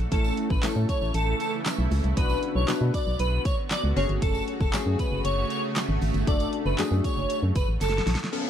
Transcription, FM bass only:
0.12 0.31 A1 loud
0.50 0.60 A1 loud
0.63 0.68 A2 soft
0.76 0.86 A2 loud
1.02 1.12 A1 medium
1.15 1.34 A1 loud
1.79 1.88 B1 medium
1.91 2.01 C#2 loud
2.04 2.14 C2 medium
2.17 2.37 B1 loud
2.55 2.65 B1 loud
2.68 2.73 B2 medium
2.81 2.91 B2 loud
3.07 3.17 B1 loud
3.20 3.39 B1 loud
3.84 3.94 C#2 medium
3.97 4.06 F#1 loud
4.09 4.19 G1 medium
4.22 4.42 F#1 loud
4.60 4.70 F#1 loud
4.74 4.79 F#2 medium
4.86 4.96 F#2 loud
5.12 5.22 F#1 medium
5.25 5.44 F#1 medium
5.89 5.99 G#1 loud
6.02 6.12 G#1 loud
6.14 6.24 G1 loud
6.27 6.47 F#1 loud
6.66 6.76 F#1 loud
6.78 6.83 F#2 medium
6.91 7.01 F#2 loud
7.17 7.27 F#1 loud
7.43 7.53 F#2 medium
7.56 7.65 F#1 loud
7.68 7.78 A1 medium
7.81 8.01 F#1 loud
8.07 8.17 A#1 loud

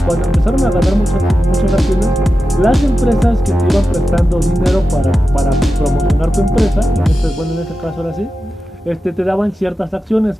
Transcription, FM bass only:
0.10 0.32 F1 loud
0.34 0.70 D#1 loud
0.72 0.80 D#1 medium
0.82 1.18 F1 medium
1.20 1.42 F2 medium
1.44 1.76 F1 loud
1.78 2.14 F1 loud
2.16 2.24 G1 loud
2.26 2.62 D#1 loud
2.64 2.72 D#1 loud
2.74 3.10 F1 medium
3.12 3.20 F1 loud
3.22 3.44 F1 loud
3.46 3.92 F2 medium
3.94 4.16 F1 loud
4.18 4.54 D#1 medium
4.56 4.64 D#1 loud
4.66 5.02 F1 medium
5.04 5.26 F2 medium
5.28 5.60 F1 medium
5.62 5.98 F1 loud
6.00 6.08 G1 loud
6.10 6.46 F1 loud
6.48 6.56 F1 medium
6.58 6.70 F1 loud
6.72 6.94 F1 medium
6.96 7.04 F2 medium
7.06 7.28 F1 loud

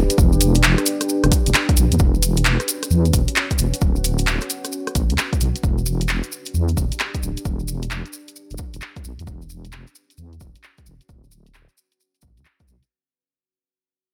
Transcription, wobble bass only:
0.18 0.76 E1 loud
1.24 1.31 E1 loud
1.46 1.54 E1 medium
1.77 1.90 B1 medium
1.92 1.99 E2 medium
2.00 2.58 E1 loud
2.91 3.12 E2 medium
3.13 3.27 E1 medium
3.59 3.72 E1 medium
3.82 4.39 D1 loud
4.95 5.11 A1 medium
5.10 5.17 D2 medium
5.41 5.54 B1 medium
5.63 6.21 E1 loud
6.54 6.75 E2 medium
6.77 6.90 E1 medium
7.23 7.36 D1 medium
7.45 8.03 E1 loud
8.51 8.58 E1 loud
8.74 8.81 E1 medium
9.05 9.18 B1 medium
9.19 9.26 E2 medium
9.27 9.85 E1 loud
10.18 10.39 E2 medium
10.41 10.54 E1 medium
10.86 10.99 E1 medium
11.09 11.67 D1 medium
12.23 12.39 A1 medium
12.37 12.45 D2 medium
12.68 12.81 B1 medium

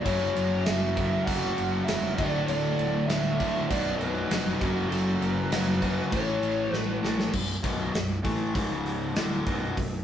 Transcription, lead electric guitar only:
0.03 0.67 C#5 loud
0.64 1.24 E5 loud
1.24 1.84 F#5 medium
1.84 2.17 E5 loud
2.14 2.45 D5 loud
2.46 3.09 D5 loud
3.06 3.70 E5 medium
3.69 3.98 D5 medium
3.98 4.61 B4 medium
4.60 4.88 F#4 medium
4.89 5.21 A4 loud
5.21 6.11 B4 loud
6.12 6.74 C#5 medium
6.74 6.99 B4 medium

